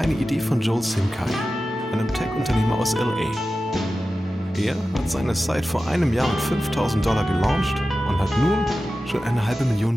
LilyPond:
<<
  \new Staff \with { instrumentName = "Upright piano" } { \time 12/8 \key e \mixolydian \tempo 4. = 49 r1. | r1 r8 gis''16 cis'''16 b''16 gis''16 e''8 | }
  \new Staff \with { instrumentName = "Clean electric guitar" } { \time 12/8 \key e \mixolydian r4. a'4 fis'8 a'8 b'8 a'8 r4. | r4. g'4 fis'8 g'8 b'8 gis'8 r4. | }
  \new Staff \with { instrumentName = "Clean electric guitar" } { \time 12/8 \key e \mixolydian <a, g cis' e'>8 r4 <a, g cis' e'>8 r2 r8 <a, g cis' e'>8 r4 | <e b d' gis'>8 r4 <e b d' gis'>8 r2 r8 <e b d' gis'>8 r4 | }
  \new Staff \with { instrumentName = "Tonewheel organ" } { \time 12/8 \key e \mixolydian <e a cis' e'>1. | <gis b d' e'>1. | }
  \new Staff \with { instrumentName = "Fingered electric bass" } { \clef bass \time 12/8 \key e \mixolydian a,4. b,4. a,4. fis,4. | e,4. d,4. cis,4. b,,4. | }
  \new DrumStaff \with { instrumentName = "Drums" } \drummode { \time 12/8 <hh bd>4 <hh sn>8 <hh sn>4 <hh bd>8 <hh bd>4 hh8 <hh sn>4 hh8 | <hh bd>4 hh8 <hh sn>4 <hh bd>8 <hh bd>4 hh8 <hh sn>4 hh8 | }
>>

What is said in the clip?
eine Idee von Joel Simkai, einem Tech-Unternehmer aus LA. Er hat seine Site vor einem Jahr mit 5000 Dollar gelauncht und hat nun schon eine halbe Million